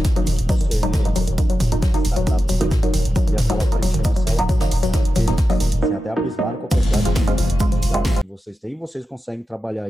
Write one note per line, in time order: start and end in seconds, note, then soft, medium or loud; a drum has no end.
0.04 kick loud
0.04 snare loud
0.04 closed hi-hat medium
0.04 shaker medium
0.16 0.21 F#3 loud
0.16 0.27 F#3 loud
0.16 0.27 A#3 medium
0.16 0.27 D#4 loud
0.16 closed hi-hat medium
0.27 0.38 D#1 loud
0.27 0.32 D#3 medium
0.27 open hi-hat loud
0.27 shaker medium
0.39 0.49 D#1 medium
0.39 closed hi-hat soft
0.49 0.54 F#3 loud
0.49 0.67 F#3 medium
0.49 0.67 A#3 medium
0.49 0.67 D#4 medium
0.49 kick loud
0.49 closed hi-hat medium
0.49 shaker medium
0.61 0.66 D#3 medium
0.61 closed hi-hat soft
0.71 0.82 D#1 loud
0.71 open hi-hat loud
0.71 shaker medium
0.83 0.93 D#1 medium
0.83 0.88 F#3 loud
0.83 0.93 F#3 medium
0.83 0.93 A#3 medium
0.83 0.93 D#4 loud
0.83 closed hi-hat soft
0.94 0.99 D#3 medium
0.94 kick loud
0.94 snare loud
0.94 closed hi-hat medium
0.94 mid tom medium
0.94 shaker loud
1.05 1.16 F#3 medium
1.05 1.16 A#3 medium
1.05 1.16 D#4 medium
1.05 closed hi-hat soft
1.16 1.27 D#1 loud
1.16 1.21 F#3 loud
1.16 open hi-hat loud
1.16 shaker medium
1.27 1.38 D#1 medium
1.27 1.32 D#3 medium
1.27 closed hi-hat medium
1.38 1.69 F#3 medium
1.38 1.69 A#3 medium
1.38 1.69 D#4 medium
1.38 kick loud
1.38 closed hi-hat medium
1.38 shaker medium
1.50 1.55 F#3 loud
1.50 closed hi-hat soft
1.60 1.71 D#1 loud
1.60 1.66 D#3 medium
1.60 mid tom loud
1.60 open hi-hat loud
1.60 shaker medium
1.72 1.82 D#1 medium
1.72 1.82 F#3 medium
1.72 1.82 A#3 medium
1.72 1.82 D#4 medium
1.72 closed hi-hat medium
1.82 1.88 F#3 loud
1.82 kick loud
1.82 snare loud
1.82 closed hi-hat medium
1.82 shaker medium
1.94 1.99 D#3 medium
1.94 2.04 F#3 loud
1.94 2.04 A#3 medium
1.94 2.04 D#4 loud
1.94 closed hi-hat soft
2.05 2.16 D#1 loud
2.05 open hi-hat loud
2.05 shaker medium
2.16 2.27 D#1 medium
2.16 2.21 F#3 loud
2.16 closed hi-hat soft
2.27 2.32 D#3 medium
2.27 2.45 F#3 medium
2.27 2.45 A#3 medium
2.27 2.45 D#4 loud
2.27 kick loud
2.27 closed hi-hat medium
2.27 shaker medium
2.39 closed hi-hat soft
2.48 2.60 D#1 medium
2.48 2.54 F#3 loud
2.48 open hi-hat loud
2.48 shaker medium
2.61 2.71 D#1 medium
2.61 2.66 D#3 medium
2.61 2.71 F#3 loud
2.61 2.71 A#3 medium
2.61 2.71 D#4 loud
2.61 snare soft
2.61 closed hi-hat medium
2.71 kick loud
2.71 snare loud
2.71 closed hi-hat medium
2.71 mid tom loud
2.71 shaker medium
2.83 2.88 F#3 loud
2.83 2.93 F#3 medium
2.83 2.93 A#3 medium
2.83 2.93 D#4 medium
2.83 closed hi-hat soft
2.94 3.05 D#1 loud
2.94 2.99 D#3 medium
2.94 open hi-hat loud
2.94 shaker medium
3.05 3.16 D#1 medium
3.05 closed hi-hat soft
3.16 3.21 F#3 loud
3.16 3.47 F#3 medium
3.16 3.47 A#3 medium
3.16 3.47 D#4 medium
3.16 kick loud
3.16 closed hi-hat medium
3.16 shaker medium
3.27 3.32 D#3 medium
3.27 closed hi-hat medium
3.27 closed hi-hat soft
3.38 3.49 D#1 medium
3.38 snare medium
3.38 mid tom medium
3.38 open hi-hat loud
3.38 shaker medium
3.50 3.60 D#1 medium
3.50 3.55 F#3 loud
3.50 3.60 F#3 medium
3.50 3.60 A#3 medium
3.50 3.60 D#4 medium
3.50 snare soft
3.50 closed hi-hat medium
3.60 3.66 D#3 medium
3.60 kick loud
3.60 snare loud
3.60 closed hi-hat medium
3.60 shaker medium
3.72 3.82 F#3 loud
3.72 3.82 A#3 medium
3.72 3.82 D#4 loud
3.72 closed hi-hat medium
3.82 3.94 D#1 loud
3.82 3.88 F#3 loud
3.82 open hi-hat loud
3.82 shaker medium
3.94 4.04 D#1 medium
3.94 3.99 D#3 medium
3.94 closed hi-hat soft
4.04 4.22 F#3 medium
4.04 4.22 A#3 medium
4.04 4.22 D#4 loud
4.04 kick loud
4.04 closed hi-hat medium
4.04 shaker medium
4.16 4.21 F#3 loud
4.16 closed hi-hat soft
4.27 4.38 D#1 loud
4.27 4.32 D#3 medium
4.27 snare loud
4.27 open hi-hat loud
4.27 shaker medium
4.39 4.49 D#1 medium
4.39 4.49 F#3 loud
4.39 4.49 A#3 medium
4.39 4.49 D#4 loud
4.39 closed hi-hat medium
4.39 closed hi-hat soft
4.49 4.54 F#3 loud
4.49 kick loud
4.49 closed hi-hat medium
4.49 mid tom medium
4.49 shaker medium
4.60 4.66 D#3 medium
4.60 4.71 F#3 medium
4.60 4.71 A#3 medium
4.60 4.71 D#4 loud
4.60 snare loud
4.60 closed hi-hat soft
4.60 shaker medium
4.71 4.83 D#1 loud
4.71 open hi-hat loud
4.83 4.93 D#1 medium
4.83 4.88 F#3 loud
4.83 closed hi-hat medium
4.83 shaker medium
4.94 4.99 D#3 medium
4.94 5.25 F#3 medium
4.94 5.25 A#3 medium
4.94 5.25 D#4 medium
4.94 kick loud
4.94 snare loud
4.94 closed hi-hat medium
4.94 shaker medium
5.05 closed hi-hat soft
5.05 closed hi-hat medium
5.15 5.27 D#1 loud
5.15 5.21 F#3 loud
5.15 snare soft
5.15 mid tom medium
5.15 open hi-hat loud
5.15 shaker medium
5.27 5.38 D#1 medium
5.27 5.32 D#3 medium
5.27 5.38 F#3 medium
5.27 5.38 A#3 medium
5.27 5.38 D#4 medium
5.27 snare soft
5.27 closed hi-hat medium
5.38 kick loud
5.38 snare medium
5.38 closed hi-hat loud
5.38 shaker medium
5.50 5.55 F#3 loud
5.50 5.60 F#3 loud
5.50 5.60 A#3 medium
5.50 5.60 D#4 loud
5.50 open hi-hat medium
5.60 5.71 D#1 medium
5.60 5.66 D#3 medium
5.60 open hi-hat loud
5.60 shaker medium
5.72 5.82 D#1 medium
5.72 closed hi-hat medium
5.82 6.00 F#3 medium
5.82 6.00 A#3 medium
5.82 6.00 D#4 loud
6.16 6.27 F#3 medium
6.16 6.27 A#3 medium
6.16 6.27 D#4 loud
6.39 6.49 F#3 medium
6.39 6.49 A#3 medium
6.39 6.49 D#4 loud
6.71 6.77 F3 medium
6.71 7.03 G#3 medium
6.71 7.03 C4 medium
6.71 7.03 F4 medium
6.71 8.21 F4 medium
6.71 kick loud
6.71 closed hi-hat medium
6.71 crash loud
6.71 impact medium
6.71 shaker medium
6.83 closed hi-hat medium
6.93 7.05 F1 loud
6.93 6.99 G#3 loud
6.93 snare medium
6.93 mid tom medium
6.93 open hi-hat loud
6.93 shaker medium
7.05 7.16 F1 medium
7.05 7.10 F3 medium
7.05 7.16 G#3 medium
7.05 7.16 C4 medium
7.05 7.16 F4 medium
7.05 snare medium
7.05 closed hi-hat medium
7.15 kick loud
7.15 snare loud
7.15 closed hi-hat loud
7.15 shaker medium
7.28 7.38 G#3 loud
7.28 7.32 G#3 loud
7.28 7.38 C4 medium
7.28 7.38 F4 loud
7.28 closed hi-hat medium
7.38 7.49 F1 loud
7.38 7.43 F3 medium
7.38 open hi-hat loud
7.38 shaker medium
7.50 7.60 F1 medium
7.50 closed hi-hat medium
7.60 7.78 G#3 medium
7.60 7.66 G#3 loud
7.60 7.78 C4 medium
7.60 7.78 F4 loud
7.60 kick loud
7.60 closed hi-hat medium
7.60 shaker loud
7.72 7.77 F3 medium
7.72 closed hi-hat medium
7.72 mid tom medium
7.82 7.94 F1 loud
7.82 open hi-hat loud
7.82 shaker medium
7.94 8.05 F1 medium
7.94 7.99 G#3 loud
7.94 8.04 G#3 loud
7.94 8.04 C4 medium
7.94 8.04 F4 loud
7.94 closed hi-hat soft
7.94 closed hi-hat medium
8.05 8.10 F3 medium
8.05 kick loud
8.05 snare loud
8.05 closed hi-hat medium
8.05 mid tom medium
8.05 shaker medium
8.16 8.21 G#3 medium
8.16 8.21 C4 medium
8.16 8.21 F4 loud
8.16 closed hi-hat medium
8.16 closed hi-hat soft